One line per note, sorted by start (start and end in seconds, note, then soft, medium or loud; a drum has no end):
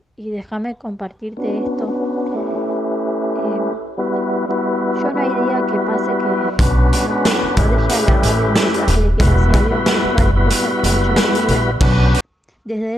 1.37 1.84 B3 medium
1.37 1.84 C#4 medium
1.37 1.85 D4 medium
1.37 1.85 F#4 medium
1.37 1.85 B4 loud
1.87 2.34 B3 medium
1.87 2.34 C#4 medium
1.87 2.35 D4 medium
1.87 2.35 F#4 medium
1.87 2.36 B4 loud
2.35 2.53 A3 medium
2.35 2.54 C#4 medium
2.35 2.54 E4 medium
2.35 2.55 G4 medium
2.35 2.55 B4 loud
2.54 3.73 A3 medium
2.54 3.73 C#4 medium
2.54 3.73 E4 medium
2.54 3.73 G4 medium
2.54 3.74 B4 loud
3.97 4.45 G3 medium
3.97 4.45 B3 medium
3.97 4.45 E4 medium
3.97 4.46 F#4 medium
3.97 4.46 B4 loud
4.48 5.08 G3 medium
4.48 5.09 B3 medium
4.48 5.09 E4 medium
4.48 5.09 F#4 medium
4.48 5.09 B4 loud
5.14 6.49 G3 medium
5.14 6.49 B3 medium
5.14 6.49 E4 medium
5.14 6.49 F#4 medium
5.14 6.50 B4 loud
6.58 6.89 B1 loud
6.58 7.06 B3 medium
6.58 7.06 C#4 medium
6.58 7.06 D4 medium
6.58 7.07 F#4 medium
6.58 7.07 B4 loud
6.58 kick loud
6.58 closed hi-hat medium
6.93 closed hi-hat medium
7.09 7.56 B3 medium
7.09 7.56 C#4 medium
7.09 7.57 D4 medium
7.09 7.57 F#4 medium
7.09 7.57 B4 loud
7.25 snare loud
7.25 closed hi-hat medium
7.43 muted upright bass stroke soft
7.56 7.87 A1 loud
7.56 7.75 A3 medium
7.56 7.75 C#4 medium
7.56 7.76 E4 medium
7.56 7.76 G4 medium
7.56 7.77 B4 loud
7.56 kick loud
7.56 closed hi-hat medium
7.76 8.94 A3 medium
7.76 8.95 C#4 medium
7.76 8.95 E4 medium
7.76 8.95 G4 medium
7.76 8.95 B4 loud
7.90 closed hi-hat loud
8.08 kick medium
8.22 8.52 A1 medium
8.22 closed hi-hat medium
8.56 snare loud
8.56 closed hi-hat medium
8.74 closed hi-hat medium
8.88 9.17 D#1 medium
8.88 closed hi-hat medium
9.19 9.50 E1 loud
9.19 9.67 G3 loud
9.19 9.67 B3 medium
9.19 9.67 E4 medium
9.19 9.67 F#4 medium
9.19 9.68 B4 loud
9.19 kick loud
9.19 closed hi-hat medium
9.54 kick loud
9.54 closed hi-hat medium
9.70 10.30 G3 medium
9.70 10.30 B3 medium
9.70 10.30 E4 medium
9.70 10.31 F#4 medium
9.70 10.31 B4 loud
9.86 snare loud
9.86 closed hi-hat medium
10.04 muted upright bass stroke soft
10.18 10.48 F#1 medium
10.18 kick medium
10.18 closed hi-hat medium
10.35 11.70 G3 medium
10.35 11.71 B3 medium
10.35 11.71 E4 medium
10.35 11.71 F#4 medium
10.35 11.71 B4 loud
10.50 closed hi-hat loud
10.83 11.13 F#1 medium
10.83 closed hi-hat medium
11.16 snare loud
11.16 closed hi-hat medium
11.35 closed hi-hat medium
11.48 11.78 A#1 medium
11.48 closed hi-hat medium
11.80 12.11 B1 loud
11.80 12.21 B3 medium
11.80 12.21 C#4 medium
11.80 12.21 D4 medium
11.80 12.21 F#4 medium
11.80 12.21 B4 loud
11.80 kick loud
11.80 crash medium
12.15 closed hi-hat medium